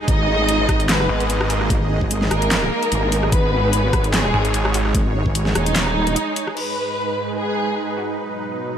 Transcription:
0.00 6.53 G#3 medium
0.00 6.53 D#4 medium
0.00 6.53 G#4 medium
0.08 0.67 G#1 medium
0.08 0.82 D#4 medium
0.08 3.31 D#5 medium
0.08 0.82 D#5 loud
0.08 kick loud
0.08 closed hi-hat medium
0.49 closed hi-hat medium
0.69 1.08 G#1 loud
0.69 kick loud
0.69 cross-stick medium
0.69 closed hi-hat medium
0.80 closed hi-hat soft
0.89 1.42 B3 medium
0.89 1.42 B4 medium
0.89 snare loud
0.89 clap medium
0.89 closed hi-hat medium
1.00 cross-stick medium
1.09 1.69 G#1 medium
1.20 closed hi-hat soft
1.30 closed hi-hat medium
1.41 cross-stick medium
1.50 1.71 A#3 medium
1.50 1.71 A#4 medium
1.50 open hi-hat medium
1.61 cross-stick medium
1.70 2.29 G#1 loud
1.70 kick loud
1.70 closed hi-hat medium
2.01 kick medium
2.11 closed hi-hat medium
2.22 snare soft
2.31 2.70 G#1 medium
2.31 3.25 A#3 medium
2.31 3.25 A#4 loud
2.31 cross-stick medium
2.31 closed hi-hat medium
2.42 closed hi-hat medium
2.51 snare loud
2.51 clap loud
2.51 closed hi-hat medium
2.62 cross-stick medium
2.83 closed hi-hat soft
2.92 3.31 G#1 loud
2.92 closed hi-hat medium
3.12 open hi-hat medium
3.23 cross-stick medium
3.32 3.92 G#1 medium
3.32 4.06 B3 medium
3.32 4.06 B4 loud
3.32 6.56 C#5 medium
3.32 kick loud
3.32 closed hi-hat medium
3.73 closed hi-hat medium
3.93 4.32 G#1 loud
3.93 kick loud
3.93 cross-stick medium
3.93 closed hi-hat medium
4.04 closed hi-hat medium
4.13 4.67 G#3 medium
4.13 4.67 G#4 loud
4.13 snare loud
4.13 clap medium
4.13 closed hi-hat medium
4.25 cross-stick medium
4.34 4.93 G#1 medium
4.45 closed hi-hat medium
4.54 closed hi-hat medium
4.65 cross-stick medium
4.74 4.95 F#4 medium
4.74 open hi-hat medium
4.85 cross-stick medium
4.94 5.54 G#1 loud
4.94 kick loud
4.94 closed hi-hat medium
5.26 kick medium
5.35 closed hi-hat medium
5.46 snare soft
5.55 6.16 D#1 loud
5.55 6.49 D#4 loud
5.55 cross-stick medium
5.55 closed hi-hat medium
5.66 closed hi-hat medium
5.76 snare loud
5.76 clap loud
5.76 closed hi-hat medium
5.87 cross-stick medium
6.07 closed hi-hat medium
6.16 closed hi-hat medium
6.36 open hi-hat medium
6.47 cross-stick medium
6.57 8.17 G#2 medium
6.57 8.17 G#3 medium
6.57 8.78 D#4 medium
6.57 8.78 B4 medium
6.57 7.30 B4 medium
6.57 crash medium
7.37 7.91 G#4 medium
7.98 8.19 F#4 medium
8.19 8.78 B2 medium
8.19 8.78 F#3 medium

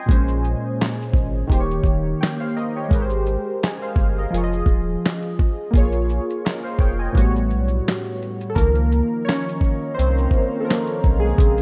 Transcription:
0.00 0.28 D#5 medium
0.00 0.11 G5 medium
0.00 0.27 G#5 medium
0.00 0.11 A#5 soft
0.00 0.12 C6 medium
0.00 0.11 D#6 medium
0.06 0.55 A#1 loud
0.06 1.46 A#2 medium
0.06 1.47 G#3 medium
0.06 kick loud
0.10 1.48 C#4 medium
0.10 1.49 C5 medium
0.10 closed hi-hat medium
0.10 shaker medium
0.28 shaker medium
0.44 shaker soft
0.82 snare loud
0.82 clap medium
0.82 closed hi-hat medium
0.82 shaker medium
1.01 shaker soft
1.13 1.44 G#1 medium
1.13 kick medium
1.13 shaker soft
1.47 1.79 D#1 loud
1.47 2.87 D#3 medium
1.47 2.88 A#3 medium
1.47 kick medium
1.52 2.20 G4 medium
1.52 1.59 C5 medium
1.52 closed hi-hat medium
1.52 shaker medium
1.60 2.20 C#5 medium
1.71 shaker soft
1.84 2.14 D#1 medium
1.84 kick medium
1.84 shaker soft
2.21 2.40 C#5 soft
2.21 2.40 G5 medium
2.21 snare loud
2.21 clap medium
2.21 closed hi-hat medium
2.21 shaker medium
2.40 2.56 C5 medium
2.40 2.55 F5 medium
2.40 shaker soft
2.57 2.75 A#4 medium
2.57 2.75 D#5 medium
2.57 shaker soft
2.76 2.90 G4 medium
2.76 3.10 C#5 medium
2.89 3.37 G#1 loud
2.89 4.29 G#3 medium
2.89 4.30 G4 medium
2.89 kick loud
2.93 3.62 A#4 medium
2.93 3.01 B4 medium
2.93 closed hi-hat medium
2.93 shaker medium
3.02 3.66 C5 medium
3.10 shaker medium
3.26 shaker soft
3.63 3.82 D#5 medium
3.63 3.81 G#5 medium
3.63 snare loud
3.63 clap medium
3.63 closed hi-hat medium
3.63 shaker medium
3.82 4.16 C5 medium
3.82 4.16 F5 medium
3.82 shaker soft
3.96 4.26 G1 medium
3.96 kick medium
3.96 shaker soft
4.18 4.52 A#4 medium
4.18 4.42 D#5 medium
4.30 4.62 F1 loud
4.30 5.70 F3 medium
4.30 5.71 F4 medium
4.34 5.72 G#4 medium
4.34 4.42 C#5 medium
4.34 closed hi-hat medium
4.34 shaker medium
4.43 5.77 D#5 medium
4.53 shaker soft
4.66 4.96 D#1 medium
4.66 kick medium
4.66 shaker soft
5.06 snare loud
5.06 clap medium
5.06 closed hi-hat medium
5.06 shaker medium
5.22 shaker soft
5.39 kick medium
5.39 shaker soft
5.71 6.19 A#1 loud
5.71 7.11 A#3 medium
5.71 7.12 F4 medium
5.71 kick loud
5.75 7.13 G#4 medium
5.75 6.45 C#5 medium
5.75 closed hi-hat medium
5.75 shaker medium
5.92 shaker medium
6.09 shaker soft
6.30 shaker soft
6.45 6.64 A#4 medium
6.45 6.64 D#5 medium
6.45 snare loud
6.45 clap medium
6.45 closed hi-hat medium
6.45 shaker medium
6.64 6.79 C5 medium
6.64 6.79 F5 medium
6.64 shaker soft
6.79 7.08 F1 medium
6.79 6.99 C#5 medium
6.79 6.99 G5 medium
6.79 kick medium
6.79 shaker soft
6.99 7.33 D#5 soft
6.99 7.33 G#5 medium
7.12 7.54 A1 medium
7.12 8.52 A2 medium
7.12 8.53 G3 medium
7.12 8.54 B3 medium
7.12 kick medium
7.17 8.54 F#4 medium
7.17 8.55 C#5 medium
7.17 closed hi-hat medium
7.17 shaker medium
7.36 shaker soft
7.50 7.81 B1 medium
7.50 shaker soft
7.68 shaker soft
7.88 snare loud
7.88 clap medium
7.88 closed hi-hat medium
7.88 shaker medium
8.04 shaker soft
8.22 shaker soft
8.41 shaker soft
8.50 8.56 A4 medium
8.55 9.02 C#2 loud
8.55 9.05 D#3 medium
8.55 9.05 F3 soft
8.55 9.24 A#3 medium
8.55 9.28 A#4 loud
8.55 11.62 A#4 medium
8.55 11.36 D#5 medium
8.55 11.62 F5 medium
8.55 11.62 A#5 medium
8.55 kick loud
8.55 closed hi-hat medium
8.55 shaker medium
8.75 shaker medium
8.92 shaker medium
9.25 9.94 C#4 medium
9.25 9.99 C#5 loud
9.29 snare loud
9.29 clap medium
9.29 closed hi-hat medium
9.29 shaker medium
9.49 shaker soft
9.61 kick medium
9.61 shaker soft
9.94 10.58 C4 medium
9.94 10.62 C5 loud
9.99 10.27 C2 medium
9.99 closed hi-hat medium
9.99 shaker medium
10.18 shaker soft
10.31 10.65 D#3 soft
10.31 10.65 F3 soft
10.31 10.65 A#3 medium
10.31 kick medium
10.31 shaker soft
10.60 10.67 A4 medium
10.65 11.23 A#4 medium
10.69 11.20 A#3 medium
10.69 snare loud
10.69 clap medium
10.69 closed hi-hat medium
10.69 shaker medium
10.87 shaker soft
11.04 11.33 B1 medium
11.04 kick medium
11.04 shaker soft
11.20 11.62 G#4 medium
11.24 11.38 G#3 medium
11.38 11.62 A#1 loud
11.38 11.62 C#3 medium
11.38 11.62 G#3 soft
11.38 11.62 C4 medium
11.38 11.62 G#5 medium
11.38 kick loud
11.38 closed hi-hat medium
11.38 shaker medium
11.58 shaker medium

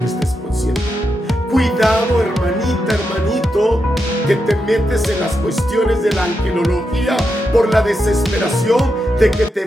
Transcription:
0.00 1.25 D#3 medium
0.00 1.25 F#3 medium
0.00 1.25 B3 medium
0.00 0.75 F#4 medium
0.22 0.34 B1 loud
0.22 kick loud
0.49 0.61 B1 loud
0.62 0.74 B1 loud
0.76 0.87 B1 loud
0.76 1.31 G#4 medium
0.76 kick loud
0.76 snare loud
1.03 1.14 B1 medium
1.29 1.41 E2 loud
1.29 5.54 E3 medium
1.29 3.42 F#3 medium
1.29 3.42 G3 medium
1.29 3.42 B3 medium
1.29 3.42 F#4 medium
1.29 1.58 A#4 loud
1.29 kick loud
1.56 1.68 E2 loud
1.56 2.38 B4 loud
1.83 1.94 E2 loud
1.83 kick loud
1.83 snare loud
2.10 2.21 E2 loud
2.36 2.48 E2 loud
2.36 2.63 C#5 loud
2.36 kick loud
2.63 2.75 E2 loud
2.63 2.92 B4 loud
2.90 3.02 D#2 loud
2.90 3.45 C#5 medium
2.90 kick loud
2.90 snare loud
3.17 3.28 D#2 medium
3.44 3.55 C#2 loud
3.44 5.56 C#3 medium
3.44 5.56 G#3 medium
3.44 9.48 B3 medium
3.44 5.56 E4 medium
3.44 3.83 B4 loud
3.44 kick loud
3.70 3.82 C#2 loud
3.84 3.95 C#2 loud
3.84 4.21 B4 loud
3.97 4.09 C#2 loud
3.97 kick loud
3.97 snare loud
4.24 4.36 C#3 loud
4.24 4.52 A#4 medium
4.51 4.62 C#2 loud
4.51 5.04 G#4 loud
4.51 kick loud
4.78 4.89 C#2 loud
4.91 5.02 C#2 loud
5.04 5.16 C#2 loud
5.04 5.59 C#5 loud
5.04 kick loud
5.04 snare loud
5.31 5.43 C#2 loud
5.58 5.69 B1 loud
5.58 9.48 F#3 medium
5.58 9.48 D#4 medium
5.58 5.86 B4 loud
5.58 kick loud
5.85 5.96 B1 loud
5.85 6.40 G#4 loud
6.11 6.23 B1 loud
6.11 kick loud
6.11 snare loud
6.38 6.50 B1 loud
6.38 6.65 A#4 medium
6.65 6.76 B1 loud
6.65 7.20 B4 loud
6.65 kick loud
6.92 7.03 B1 loud
7.19 7.30 A#1 loud
7.19 7.72 C#5 loud
7.19 kick loud
7.19 snare loud
7.45 7.57 A#1 medium
7.72 7.84 B1 loud
7.72 7.97 B4 loud
7.72 kick loud
7.99 8.11 B1 loud
7.99 8.54 G#4 loud
8.12 8.24 B1 medium
8.26 8.37 B1 loud
8.26 kick loud
8.26 snare loud
8.53 8.64 B2 loud
8.53 8.81 A#4 loud
8.79 8.91 B1 loud
8.79 9.33 B4 loud
8.79 kick loud
9.06 9.18 B1 loud
9.19 9.31 B1 loud
9.33 9.45 B1 loud
9.33 9.48 D#5 loud
9.33 kick loud
9.33 snare loud

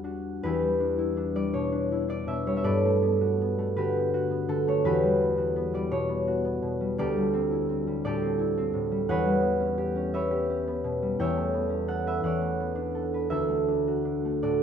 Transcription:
0.00 0.43 E2 soft
0.00 0.61 G3 soft
0.00 0.79 D4 soft
0.00 0.42 B4 soft
0.00 0.60 D5 medium
0.00 1.83 B5 medium
0.00 0.58 D6 medium
0.04 0.47 F#4 soft
0.43 2.68 E2 medium
0.43 0.97 E4 medium
0.43 3.76 G4 medium
0.43 2.63 B4 medium
0.62 1.34 G3 soft
0.80 1.16 D4 soft
0.98 1.91 E4 soft
1.17 1.71 D4 soft
1.35 2.46 G3 soft
1.35 1.67 D5 medium
1.53 2.26 B2 soft
1.53 2.46 C#5 medium
1.72 2.07 D4 soft
1.92 2.69 E4 soft
2.08 4.88 D4 soft
2.08 2.41 D5 medium
2.27 2.68 B2 soft
2.27 2.56 E5 medium
2.47 5.02 G3 soft
2.47 2.67 C#5 medium
2.57 2.70 E5 medium
2.63 4.88 G2 medium
2.63 4.48 A4 medium
2.63 3.75 B4 medium
2.63 4.88 D5 medium
2.85 3.57 A3 soft
3.02 3.40 B3 soft
3.21 3.77 F#4 soft
3.41 3.95 B3 soft
3.58 4.66 A3 soft
3.76 4.47 D3 soft
3.76 4.13 F#4 medium
3.76 4.85 G4 medium
3.76 4.84 B4 medium
3.96 4.30 B3 soft
4.14 4.85 F#4 soft
4.31 5.20 B3 soft
4.48 4.88 D3 soft
4.48 4.88 A4 medium
4.67 4.88 A3 soft
4.67 4.99 C#5 medium
4.85 7.01 E2 medium
4.85 5.36 F#4 medium
4.85 6.98 G4 medium
4.85 7.01 B4 medium
5.03 5.73 G3 soft
5.21 5.55 B3 soft
5.38 6.26 F#4 soft
5.56 6.08 B3 soft
5.74 6.79 G3 medium
5.74 6.05 D5 medium
5.91 6.61 B2 soft
5.91 7.72 C#5 medium
6.09 6.43 B3 soft
6.28 7.01 F#4 soft
6.45 7.01 B3 soft
6.62 7.01 B2 soft
6.81 7.15 G3 soft
6.98 9.11 D2 medium
6.98 8.05 G4 medium
6.98 8.05 A4 medium
6.98 8.03 D5 medium
7.17 7.86 G3 soft
7.33 7.68 C4 soft
7.52 8.37 E4 soft
7.69 8.21 C4 soft
7.87 8.90 G3 soft
8.04 8.72 A2 soft
8.04 9.76 G4 medium
8.04 9.13 A4 medium
8.04 9.12 D5 medium
8.22 8.56 C4 soft
8.39 12.26 E4 soft
8.57 9.12 C4 soft
8.73 9.11 A2 soft
8.91 9.25 G3 soft
9.09 11.19 E2 medium
9.09 10.13 B4 medium
9.09 10.14 C#5 medium
9.09 10.86 F#5 loud
9.26 11.01 G3 soft
9.41 10.13 B3 medium
9.60 9.94 C#4 soft
9.78 10.30 G4 medium
9.95 10.49 C#4 soft
10.14 10.66 B3 soft
10.14 12.06 B4 medium
10.14 11.19 C#5 medium
10.14 11.20 E5 medium
10.31 12.26 G4 medium
10.50 11.68 C#4 soft
10.67 11.52 B3 soft
10.84 11.21 B2 soft
11.02 12.27 G3 soft
11.20 12.22 E2 medium
11.20 12.24 C#5 medium
11.20 12.06 E5 medium
11.20 12.27 G5 medium
11.37 12.40 A3 soft
11.54 12.59 B3 soft
11.69 13.33 C#4 soft
11.88 12.94 A4 soft
11.88 12.18 F#5 medium
12.07 13.13 B4 soft
12.07 12.37 E5 medium
12.23 13.34 E2 medium
12.23 13.34 C#5 medium
12.23 14.41 D5 medium
12.23 14.62 F#5 medium
12.41 13.47 A3 soft
12.60 13.34 B3 soft
12.75 13.67 D4 soft
12.95 13.30 A4 soft
13.14 13.34 B4 soft
13.30 14.62 D2 medium
13.30 14.42 A4 medium
13.30 14.62 E5 medium
13.49 14.24 A3 soft
13.68 14.04 D4 soft
13.88 14.43 F#4 soft
14.05 14.62 D4 soft
14.25 14.62 A3 soft
14.43 14.62 A2 soft
14.43 14.62 F#4 soft
14.43 14.62 A4 medium
14.43 14.62 D5 medium

